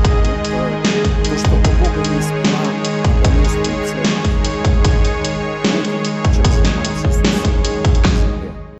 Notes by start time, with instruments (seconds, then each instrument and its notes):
Already playing: supersaw synth D#3 G#3 G#4 D#5
0.05 kick, closed hi-hat
0.25 closed hi-hat
0.45 closed hi-hat
0.85 snare, closed hi-hat
1.05 kick, closed hi-hat
1.25 closed hi-hat
1.45 kick, closed hi-hat
1.64 supersaw synth C#5, kick, closed hi-hat
1.84 closed hi-hat
2.05 closed hi-hat
2.45 snare, closed hi-hat
2.65 closed hi-hat
2.85 closed hi-hat
3.05 kick, closed hi-hat
3.25 kick, closed hi-hat
3.45 closed hi-hat
3.64 closed hi-hat
4.05 snare, closed hi-hat
4.25 kick, closed hi-hat
4.45 closed hi-hat
4.65 kick, closed hi-hat
4.85 kick, closed hi-hat
5.05 closed hi-hat
5.25 closed hi-hat
5.65 snare, closed hi-hat
5.85 closed hi-hat
6.05 closed hi-hat
6.25 kick, closed hi-hat
6.45 kick, closed hi-hat
6.65 snare, closed hi-hat
6.85 closed hi-hat
7.05 kick
7.25 snare, closed hi-hat
7.45 kick, closed hi-hat
7.65 closed hi-hat
7.85 kick, closed hi-hat
7.95 closed hi-hat
8.05 supersaw synth D#3 G#3 G#4 D#5, kick, snare, clap